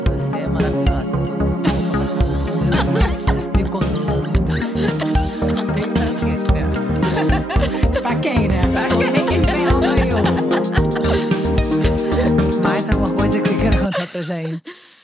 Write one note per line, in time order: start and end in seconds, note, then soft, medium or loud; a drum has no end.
0.00 4.31 C#4 medium
0.06 0.18 C#2 loud
0.06 4.31 F3 medium
0.06 0.21 F3 medium
0.06 4.31 G#3 medium
0.06 kick loud
0.20 0.32 C#2 loud
0.33 0.48 G#3 medium
0.46 0.59 C#2 loud
0.60 0.72 C#2 loud
0.60 0.75 G#4 medium
0.60 snare loud
0.73 0.85 C#3 loud
0.87 0.99 C#2 loud
0.87 1.01 F5 medium
0.87 kick medium
1.13 1.26 C#2 loud
1.13 1.28 F3 medium
1.40 1.52 C#2 loud
1.40 1.55 G#3 medium
1.67 1.79 C#2 medium
1.67 1.82 G#3 medium
1.67 snare loud
1.94 2.06 C#2 loud
1.94 2.08 G#3 medium
2.20 2.33 C#2 loud
2.20 2.35 F3 medium
2.20 kick loud
2.34 2.46 C#2 loud
2.47 2.62 G#3 medium
2.61 2.73 C#2 medium
2.74 2.86 C#2 loud
2.74 2.89 G#4 medium
2.74 snare loud
2.87 3.00 C#3 loud
3.01 3.13 C#2 loud
3.01 3.16 F5 medium
3.01 kick medium
3.27 3.40 C#2 medium
3.27 3.42 F3 medium
3.27 kick medium
3.54 3.67 C#2 loud
3.54 3.69 G#3 medium
3.54 kick medium
3.81 3.93 C#2 loud
3.81 3.96 G#3 medium
3.81 snare loud
4.08 4.20 C#2 loud
4.08 4.23 G#3 medium
4.35 4.47 D#2 loud
4.35 4.49 G3 medium
4.35 8.59 G3 medium
4.35 6.47 A#3 medium
4.35 8.59 D#4 medium
4.35 kick loud
4.48 4.60 D#2 loud
4.62 4.76 A#3 medium
4.75 4.87 D#2 medium
4.88 5.01 D#2 loud
4.88 5.03 A#4 medium
4.88 snare loud
5.02 5.14 D#3 loud
5.15 5.27 D#2 loud
5.15 5.30 G5 medium
5.15 kick medium
5.42 5.54 D#2 loud
5.42 5.57 G3 medium
5.69 5.81 D#2 medium
5.69 5.83 A#3 medium
5.95 6.08 D#2 loud
5.95 6.10 A#3 medium
5.95 snare loud
6.22 6.34 D#2 loud
6.22 6.37 A#3 medium
6.49 6.61 D#2 loud
6.49 6.64 G3 medium
6.49 8.61 C4 medium
6.49 kick loud
6.62 6.75 D#2 loud
6.76 6.91 A#3 medium
6.89 7.01 D#2 loud
7.03 7.15 D#2 loud
7.03 7.17 A#4 medium
7.03 snare loud
7.16 7.28 D#3 loud
7.29 7.42 D#2 loud
7.29 7.44 G5 medium
7.29 kick medium
7.56 7.68 D#2 loud
7.56 7.71 G3 medium
7.56 kick medium
7.83 7.95 D#2 medium
7.83 7.98 A#3 medium
7.83 kick medium
8.10 8.22 D#2 loud
8.10 8.24 A#3 medium
8.10 high tom medium
8.36 8.49 D#2 loud
8.36 8.51 A#3 medium
8.36 mid tom medium
8.50 floor tom medium
8.63 8.76 F2 loud
8.63 8.78 F3 medium
8.63 10.76 F3 medium
8.63 10.75 G#3 medium
8.63 9.57 C4 medium
8.63 10.75 C4 medium
8.63 9.57 F4 medium
8.63 9.57 G#4 medium
8.63 9.57 C5 medium
8.63 kick loud
8.63 crash medium
8.77 closed hi-hat soft
8.90 9.02 F2 loud
8.90 9.05 G#3 medium
8.90 closed hi-hat medium
9.04 closed hi-hat soft
9.17 9.32 G#4 medium
9.17 snare loud
9.30 9.42 F2 loud
9.30 closed hi-hat medium
9.44 9.58 F5 medium
9.44 kick medium
9.44 closed hi-hat medium
9.57 9.69 F3 loud
9.57 closed hi-hat medium
9.70 9.83 F2 loud
9.70 9.85 F3 medium
9.70 10.64 C4 medium
9.70 10.64 F4 medium
9.70 10.64 G#4 medium
9.70 10.64 A#4 medium
9.70 kick medium
9.70 closed hi-hat medium
9.84 closed hi-hat medium
9.97 10.10 F2 loud
9.97 10.12 G#3 medium
9.97 kick medium
9.97 closed hi-hat medium
10.11 10.23 F2 loud
10.11 closed hi-hat medium
10.24 10.36 F2 loud
10.24 10.39 G#3 medium
10.24 snare loud
10.37 closed hi-hat medium
10.51 10.63 F3 loud
10.51 10.66 G#3 medium
10.51 closed hi-hat medium
10.64 closed hi-hat medium
10.78 10.90 D#2 loud
10.78 10.92 D#3 medium
10.78 12.90 D#3 medium
10.78 12.90 G3 medium
10.78 11.71 A#3 medium
10.78 12.90 A#3 medium
10.78 11.71 D#4 medium
10.78 11.71 G4 medium
10.78 11.71 A#4 medium
10.78 kick loud
10.78 closed hi-hat medium
10.91 closed hi-hat soft
11.04 11.17 D#2 loud
11.04 11.19 G3 medium
11.04 closed hi-hat medium
11.18 closed hi-hat soft
11.31 11.46 G4 medium
11.31 snare loud
11.44 11.57 D#2 loud
11.44 closed hi-hat medium
11.58 11.73 D#5 medium
11.58 kick medium
11.58 open hi-hat medium
11.71 11.84 D#3 loud
11.71 closed hi-hat medium
11.85 11.97 D#2 loud
11.85 11.99 D#3 medium
11.85 12.78 A#3 medium
11.85 12.78 D#4 medium
11.85 12.78 G4 medium
11.85 12.78 A#4 medium
11.85 kick medium
11.85 closed hi-hat medium
11.98 closed hi-hat medium
12.12 12.24 D#2 loud
12.12 12.26 G3 medium
12.12 closed hi-hat medium
12.25 12.37 D#2 medium
12.25 closed hi-hat medium
12.38 12.51 D#2 loud
12.38 12.53 G3 medium
12.38 snare loud
12.52 closed hi-hat medium
12.65 12.77 D#3 loud
12.65 12.80 G3 medium
12.65 open hi-hat medium
12.78 closed hi-hat medium
12.92 13.04 G#1 loud
12.92 13.86 D#3 medium
12.92 13.07 D#3 medium
12.92 13.86 G#3 medium
12.92 13.86 C4 medium
12.92 13.85 C4 medium
12.92 13.85 D#4 medium
12.92 13.85 G#4 medium
12.92 13.85 C5 medium
12.92 kick loud
12.92 closed hi-hat medium
13.05 closed hi-hat soft
13.19 13.31 G#1 loud
13.19 13.33 G#3 medium
13.19 closed hi-hat medium
13.32 closed hi-hat soft
13.45 13.60 G#4 medium
13.45 snare loud
13.45 clap medium
13.59 13.71 G#1 loud
13.59 closed hi-hat medium
13.72 13.86 D#5 medium
13.72 kick medium
13.72 closed hi-hat medium